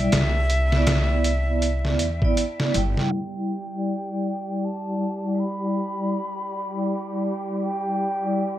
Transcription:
Already playing: flute E5
0.12 upright bass C2, snare, closed hi-hat
0.50 closed hi-hat
0.67 vibraphone B3
0.72 vibraphone E4, snare
0.77 vibraphone D5
0.87 snare, closed hi-hat
1.24 closed hi-hat
1.62 closed hi-hat
1.85 snare
1.99 upright bass E2, closed hi-hat
2.20 vibraphone B3 E4, kick
2.25 vibraphone D5
2.37 closed hi-hat
2.60 snare
2.72 upright bass G1, vibraphone G3 E4, closed hi-hat
2.77 vibraphone G5
2.97 snare
3.12 violin section G3 G4, flute G5
3.67 vibraphone G3
3.72 vibraphone E4
3.77 vibraphone D5
4.65 flute A5
4.97 vibraphone G3 E4
5.03 vibraphone D5
5.35 vibraphone G3 E4
5.40 vibraphone D5, flute B5
5.95 vibraphone G3 E4
5.99 vibraphone D5
6.67 vibraphone G3
6.72 vibraphone E4
6.77 vibraphone D5
7.65 flute G5
8.20 vibraphone G3 E4
8.25 vibraphone D5

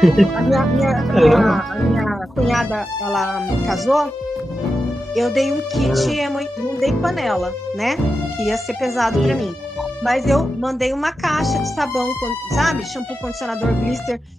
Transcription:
Already playing: bandoneon E4 E5, violin section E4
0.09 double bass A1, grand piano A1 A2 C#3 E3 A3 E4, string section A3 C#4 E4
0.37 double bass E1, grand piano E1 E2 E3 A3 E4, string section A3 E4
0.51 bandoneon D4 D5, violin section D4
0.95 bandoneon C#4 C#5, violin section C#4
1.01 violin section B3, bandoneon B4
1.08 bandoneon C#4 C#5
1.12 violin section C#4
1.22 double bass A1, grand piano A1 A2 C#3 E3 A3 E4, string section A3 C#4 E4
1.79 grand piano E1 E2 C#3 E3 A3 E4, double bass E1, string section A3 C#4 E4
2.37 double bass A1, grand piano A1 A2 C3 G3 A3 E4, string section A3 C4 G4, violin section E5
2.82 violin section A5
3.25 violin section G5
3.50 double bass A#1, grand piano A#1 A#2 C3 F3 A#3 F4, string section A#3 C4 F4, violin section F5
3.79 violin section D5
4.07 violin section C5
4.34 double bass A1
4.43 grand piano G#1
4.49 grand piano A1, violin section C5
4.57 grand piano A#1, violin section D5
4.62 double bass B1, grand piano B1 B2 D3 A3 B3 F4, string section B3 D4 A4
5.74 double bass B1, grand piano B1 B2 D3 A3 B3 E4, string section D4 E4 A4
6.60 violin section B4
6.86 double bass A1, grand piano A1 A2 C3 A3 B3 E4, string section B3 C4 A4, violin section C5
7.98 double bass D2, grand piano D2 D3 E3 A3 D4 F4, string section F3 D4 E4, violin section F5
8.75 violin section G5
8.85 violin section F5
8.95 violin section E5
9.06 violin section F5
9.11 double bass E2, grand piano E2 E3 G#3 B3 G#4, string section G#3 B3 E4, violin section E5
9.41 violin section D5
10.24 grand piano B1 B2 E3 G#3 B3 G#4, double bass B1, string section G#3 B3 E4
11.10 double bass G1
11.17 grand piano F#1
11.25 grand piano G1
11.32 grand piano G#1
11.37 double bass A1, grand piano A1 A2 E3 A3 C4 G4, string section A3 C4 G4, violin section G5
11.84 violin section C6
12.26 violin section B5
12.50 double bass A#1, grand piano A#1 A#2 E3 A#3 C#4 F#4, string section A#3 E4 F#4, violin section A#5
12.82 violin section F#5
13.10 violin section E5
13.52 violin section E5
13.62 grand piano B1 B2 D3 A3 B3 F4, double bass B1, string section B3 D4 A4
13.68 violin section F5

